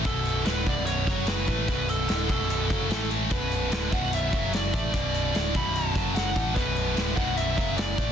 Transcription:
<<
  \new Staff \with { instrumentName = "Lead electric guitar" } { \time 4/4 \key b \minor \tempo 4 = 148 a'4 b'8 d''8 cis''4 b'4 | b'8 a'4 a'2 r8 | b'4. fis''8 e''4 d''8 d''8~ | d''4. b''8 a''4 fis''4 |
b'4. fis''8 e''4 d''4 | }
  \new Staff \with { instrumentName = "Distorted electric guitar" } { \clef bass \time 4/4 \key b \minor <b,, fis, b,>4 <d, a, d>8 <b,, fis, b,>4 <fis, cis fis>4 <a, e a>8 | <b,, fis, b,>4 <d, a, d>8 <b,, fis, b,>4 <fis, cis fis>8 <a, e a>4 | <b,, fis, b,>4 <d, a, d>8 <b,, fis, b,>4 <fis, cis fis>4 <a, e a>8 | <b,, fis, b,>4 <d, a, d>8 <b,, fis, b,>4 <fis, cis fis>4 <a, e a>8 |
<b,, fis, b,>4 <d, a, d>8 <b,, fis, b,>4 <fis, cis fis>4 <a, e a>8 | }
  \new Staff \with { instrumentName = "Picked electric bass" } { \clef bass \time 4/4 \key b \minor b,,,4 d,,8 b,,,4 fis,,4 a,,8 | b,,,4 d,,8 b,,,4 fis,,8 a,,4 | b,,,4 d,,8 b,,,4 fis,,4 a,,8 | b,,,4 d,,8 b,,,4 fis,,4 a,,8 |
b,,,4 d,,8 b,,,4 fis,,4 a,,8 | }
  \new DrumStaff \with { instrumentName = "Drums" } \drummode { \time 4/4 <hh bd>8 hh8 <hh sn>8 <hh bd>8 hh8 <hh bd>8 <hh sn>8 <hh bd>8 | <hh bd>8 hh8 <hh sn>8 <hh bd>8 hh8 <hh bd>8 <hh sn>8 hh8 | <hh bd>8 hh8 <hh sn>8 <hh bd>8 hh8 <hh bd>8 <hh sn>8 <hh bd>8 | <hh bd>8 hh8 <hh sn>8 <hh bd>8 hh8 <hh bd>8 <hh sn>8 <hh bd>8 |
<hh bd>8 hh8 <hh sn>8 <hh bd>8 hh8 <hh bd>8 <hh sn>8 <hh bd>8 | }
>>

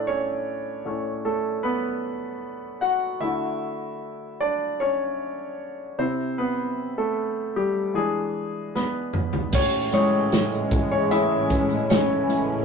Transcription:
<<
  \new Staff \with { instrumentName = "Grand piano" } { \time 4/4 \key a \major \tempo 4 = 76 <cis' cis''>4. <a a'>8 <b b'>4. <fis' fis''>8 | <e' e''>4. <d' d''>8 <cis' cis''>4. <c' c''>8 | <b b'>8. <a a'>8. <g g'>8 gis'4 <b b'>4 | <cis' cis''>8 <cis' cis''>4~ <cis' cis''>16 <cis' cis''>16 <e' e''>4 <cis' cis''>4 | }
  \new Staff \with { instrumentName = "Grand piano" } { \clef bass \time 4/4 \key a \major <a, a>4 <a, a cis'>8 r2 r8 | <d a fis'>8 r2. <c e'>8~ | <c e'>2 <e gis d'>4. r8 | r8 <a, gis>4. <a, gis cis'>8 r4. | }
  \new Staff \with { instrumentName = "Steel-string acoustic guitar" } { \time 4/4 \key a \major r1 | r1 | r1 | <a, e'>8 gis8 cis'8 e'8 e8 cis'8 gis8 e'8 | }
  \new Staff \with { instrumentName = "Analog synth pad" } { \clef bass \time 4/4 \key a \major r1 | r1 | r1 | <a, e gis cis'>1 | }
  \new DrumStaff \with { instrumentName = "Drums" } \drummode { \time 4/4 r4 r4 r4 r4 | r4 r4 r4 r4 | r4 r4 r4 sn8 toml16 tomfh16 | <cymc bd>8 hh8 <hh sn>16 hh16 <hh bd>8 hh8 <hh bd>16 hh16 <hh sn>8 hh8 | }
>>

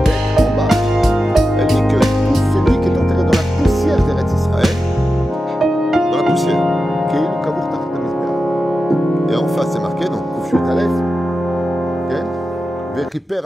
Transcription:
<<
  \new Staff \with { instrumentName = "Upright piano" } { \time 4/4 \key f \minor \tempo 4 = 92 r8 <ees' ees''>8 <f' f''>4 <ees' ees''>4 <c' c''>4 | <bes bes'>4. aes'2 r8 | r8 <ees' ees''>8 <f' f''>8 <f' f''>2~ <f' f''>8~ | <f' f''>2. r4 |
<c' f' aes' c''>1 | }
  \new Staff \with { instrumentName = "Upright piano" } { \clef bass \time 4/4 \key f \minor r8 <ees aes c'>2 <ees aes c'>8 r4 | <f aes c'>4. <f aes c'>8 r2 | r4. <ees f des'>2~ <ees f des'>8~ | <ees f des'>4. <ees f des'>4. r4 |
f,1 | }
  \new Staff \with { instrumentName = "Accordion" } { \time 4/4 \key f \minor ees'1 | f'1 | ees'1 | des'1 |
<c f aes f'>1 | }
  \new Staff \with { instrumentName = "Accordion" } { \clef bass \time 4/4 \key f \minor << { <ees aes>1 | <f aes>1~ | <f aes>1~ | <f aes>1 |
r1 | } \\ { c1~ | c1 | des1~ | des1 |
r1 | } >> }
  \new Staff \with { instrumentName = "Picked electric bass" } { \clef bass \time 4/4 \key f \minor aes,,8 aes,,8 aes,,8 aes,8 aes,,8 aes,,8 aes,,8 g,,8 | f,,8 f,,8 f,,8 f,8 f,,8 f,,8 f,,8 c,8 | r1 | r1 |
r1 | }
  \new DrumStaff \with { instrumentName = "Drums" } \drummode { \time 4/4 <cymc bd>8 <hh bd>8 <hh sn>8 <hh bd>8 <hh bd>8 hh8 <hh sn>8 hh8 | bd4 sn8 bd8 bd4 sn4 | r4 r4 r4 r4 | r4 r4 r4 r4 |
r4 r4 r4 r4 | }
>>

